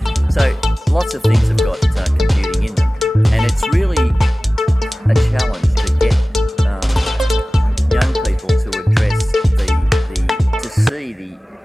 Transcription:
Already playing: A1
0.05 A4
0.16 D2, closed hi-hat
0.29 A1, kick
0.39 A4, kick, snare, closed hi-hat
0.63 A1 A4, closed hi-hat
0.77 closed hi-hat
0.87 kick, closed hi-hat
1.01 A4
1.11 closed hi-hat
1.24 A2 A4
1.35 kick, snare, closed hi-hat
1.58 E1 A4, closed hi-hat
1.73 snare
1.82 A1 A4, kick, closed hi-hat
1.96 snare
2.06 D2, closed hi-hat
2.20 A1 A4
2.29 kick, snare, closed hi-hat
2.44 A4
2.54 A1, closed hi-hat
2.67 closed hi-hat
2.77 A4, kick, closed hi-hat
3.01 A4, closed hi-hat
3.15 A2
3.25 kick, snare, closed hi-hat
3.39 A4, snare
3.49 E1, closed hi-hat
3.63 A4
3.73 A1, kick, closed hi-hat
3.97 D2 A4, closed hi-hat
4.10 A1, kick
4.21 A4, kick, snare, closed hi-hat
4.44 A1, closed hi-hat
4.58 A4, closed hi-hat
4.68 kick, closed hi-hat
4.82 A4
4.92 closed hi-hat
5.05 A2
5.16 A4, kick, snare, closed hi-hat
5.39 E1 A4, closed hi-hat
5.53 snare
5.63 A1, kick, closed hi-hat
5.77 A4, snare
5.87 D2, closed hi-hat
6.01 A1 A4
6.10 kick, snare, closed hi-hat
6.35 A1 A4, closed hi-hat
6.49 closed hi-hat
6.58 A4, kick, closed hi-hat
6.82 A1, snare, closed hi-hat
6.89 snare, closed hi-hat
6.96 A4, kick, snare, closed hi-hat
7.01 snare, closed hi-hat
7.06 A4, snare, closed hi-hat
7.20 C5, snare
7.29 A4, closed hi-hat
7.54 A1 A4, kick, closed hi-hat
7.77 D2, closed hi-hat
7.91 A1 A4, kick
8.01 finger snap, kick, snare, closed hi-hat
8.15 A4
8.25 A1, closed hi-hat
8.39 closed hi-hat
8.49 A4, kick, closed hi-hat
8.72 A4, closed hi-hat
8.87 A2
8.97 finger snap, kick, snare, closed hi-hat
9.10 A4
9.20 E1, closed hi-hat
9.34 A4, snare
9.44 A1, kick, closed hi-hat
9.58 snare
9.68 D2 A4, closed hi-hat
9.82 A1
9.92 A4, finger snap, kick, snare, closed hi-hat
10.16 A1, closed hi-hat
10.29 A4, finger snap, closed hi-hat
10.40 kick, closed hi-hat
10.53 A4
10.63 closed hi-hat
10.77 A2

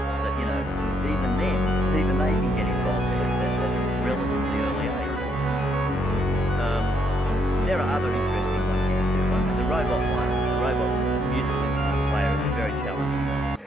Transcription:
Already playing: C#2 C#3
0.03 F5
0.18 C#5
0.35 G#3
0.49 C#4
0.63 F#1 F#2
0.77 A3
0.92 C#4
1.07 C#5
1.21 F#5
1.37 A4
1.51 C#5
1.66 F#5
1.81 C#5
1.96 C#4
2.11 C#3
2.26 A3
2.40 B1 B2
2.55 G#3
2.70 G#4
2.84 D5
2.99 G#5
3.14 G#4
3.28 G#5
3.43 D5
3.57 G#4
3.72 G#3
3.87 B3
4.01 G#3
4.15 C#2 C#3
4.29 G#3
4.43 G#4
4.57 C#5
4.72 D2 D3
4.87 B3
5.02 F#4
5.15 B4
5.29 C#2 C#3
5.44 B3
5.58 G#4
5.72 C#5
5.89 F#1 F#2
6.03 A3
6.18 F#4
6.34 C#5
6.49 F#5
6.64 A4
6.78 F#5
6.94 C#5
7.08 F#4
7.23 A3
7.38 C#3
7.52 A3
7.67 F#1 F#2
7.83 A3
7.99 F#4
8.12 C#5
8.27 A5
8.42 A4
8.58 F#5
8.73 A5
8.88 C#5
9.02 F#4
9.15 C#3
9.30 A3
9.44 B1 B2
9.59 B3
9.72 G#4
9.86 D5
10.01 G#5
10.17 B4
10.31 G#5
10.44 D5
10.59 G#4
10.74 B3
10.88 G#3
11.04 B3
11.18 C#2 C#3
11.33 G#3
11.48 G#4
11.62 C#5
11.76 F5
11.91 G#4
12.06 G#5
12.21 F5
12.35 D2 D3
12.50 B3
12.67 F#4
12.82 B4
12.96 C#2 C#3
13.12 C#4
13.26 C#5
13.42 F5

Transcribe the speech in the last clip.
That you know, even them, even they can get involved in it at, at a relatively early age. Um, there are other interesting ones you can do. I mean, the robot one, the robot musical instrument player, is a very challenging one,